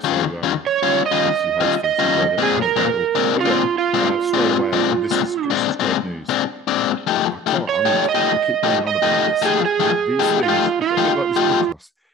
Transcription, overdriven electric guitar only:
X:1
M:4/4
L:1/16
Q:"Swing" 1/4=102
K:Bbmix
V:1 name="Overdriven electric guitar"
[E,G,_DF] z [E,G,DF] z2 [E,G,DF] z [E,G,DF] z2 [E,G,DF] z2 [E,G,DF] z2 | [B,,A,CD] z [B,,A,CD] z2 [B,,A,CD] z [B,,A,CD] z2 [B,,A,CD] z2 [B,,A,CD] z2 | [B,,A,CD] z [B,,A,CD] z2 [B,,A,CD] z [B,,A,CD] z2 [B,,A,CD] z2 [B,,A,CD] z2 | [F,=A,EG] z [F,A,EG] z2 [F,A,EG] z [F,A,EG] z2 [F,A,EG] z2 [F,A,EG] z2 |
[F,=A,EG] z [F,A,EG] z2 [F,A,EG] z [F,A,EG] z2 [F,A,EG] z2 [F,A,EG] z2 |]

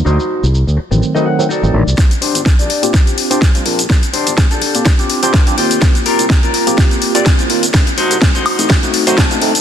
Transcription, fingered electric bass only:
X:1
M:4/4
L:1/16
Q:"Swing 16ths" 1/4=125
K:Bb
V:1 name="Fingered electric bass" clef=bass
D,, z2 C,,2 D,, z A,,, z4 z A,,, A,,, C,, | B,,, z2 G,,,2 B,,, z B,, z4 z G,, B,,,2 | z3 G,,,2 B,,, z B,, z4 z G,, E,,2 | E,, z2 C,,2 E,, z B,,, z4 z C,, E,,2 |
D,, z2 C,,2 D,, z A,,, z3 ^F,, z D,,3 |]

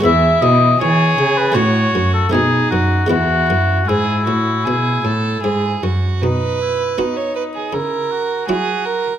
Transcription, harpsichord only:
X:1
M:4/4
L:1/8
Q:1/4=79
K:E
V:1 name="Harpsichord"
[G,B,B]4 [A,CF]2 [A,B,D]2 | [G,B,E]8 | [K:B] z2 [DF]2 z2 [EF]2 |]
V:2 name="Harpsichord" clef=bass
E,, B,, E, C, A,, F,, B,, F,, | E,, F,, G,, A,, B,, A,, G,, F,, | [K:B] B,,2 B,2 C,2 F,2 |]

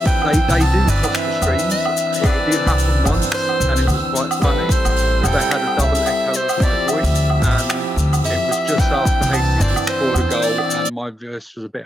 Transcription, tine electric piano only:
X:1
M:4/4
L:1/8
Q:"Swing 16ths" 1/4=110
K:C
V:1 name="Tine electric piano"
[E,CDB]3 [E,CDB]4- [E,CDB] | [E,CDB]3 [E,CDc]4- [E,CDc] | [G,CEA]3 [G,CEA]4 z | [F,CEG]3 [F,CEG]4- [F,CEG] |
[E,CDB]3 [E,CDc]4- [E,CDc] |]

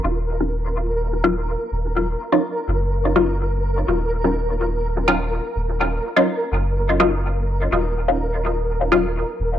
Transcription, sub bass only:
X:1
M:4/4
L:1/8
Q:1/4=125
K:Ebm
V:1 name="Sub bass" clef=bass
E,,,6 z E,,,- | E,,, z2 G,,,4- G,,, | E,,,6 z E,,,- | E,,, z2 G,,,4- G,,, |
E,,,6 z E,,, |]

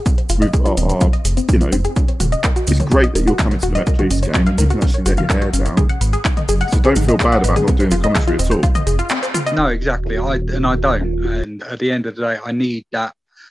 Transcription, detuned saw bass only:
X:1
M:4/4
L:1/8
Q:1/4=126
K:Ebm
V:1 name="Detuned saw bass" clef=bass
z F,,, z E,,, z F,,, z F,,, | z E,,, z D,, z E,,, z E,,, | z G,,, z D,, z G,,, z G,,, | z A,,, z G,,, z A,,, z A,,, |
z F,,, z E,,, z F,,, z2 | E,,,8 |]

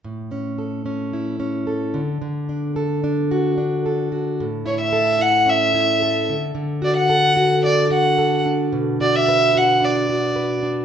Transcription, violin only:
X:1
M:4/4
L:1/16
Q:1/4=110
K:D
V:1 name="Violin"
z16 | z16 | z2 c e3 f2 e6 z2 | z2 d f4- f d2 f4 z2 |
z2 d e3 f2 d6 z2 |]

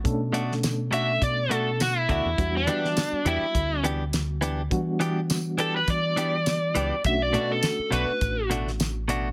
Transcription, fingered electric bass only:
X:1
M:4/4
L:1/16
Q:"Swing 16ths" 1/4=103
K:Bm
V:1 name="Fingered electric bass" clef=bass
B,,8 B,,6 D,, E,, | E,,2 E,2 z2 E,, z D,,8 | E,8 E,6 C,, z | B,,,2 B,,2 z2 B,,, z A,,,8 |]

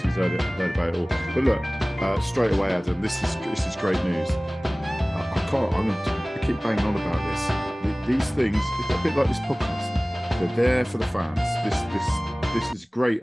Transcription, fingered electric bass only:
X:1
M:4/4
L:1/8
Q:1/4=170
K:C
V:1 name="Fingered electric bass" clef=bass
_B,,2 G,, z F,,2 E,,2 | D,,2 C,,2 _B,,,2 D,, z | C,,2 E,, z G,,2 F,,2 | E,,2 D,,2 E,,2 F,,2 |
G,,2 E,, z D,, z C,,2 | B,,,2 A,,, z B,,,2 D,,2 | C,,2 F,,2 A,,2 G,,2 | F,,2 A,,2 G,,2 F,,2 |
_B,,2 F,,2 D,,2 C,,2 |]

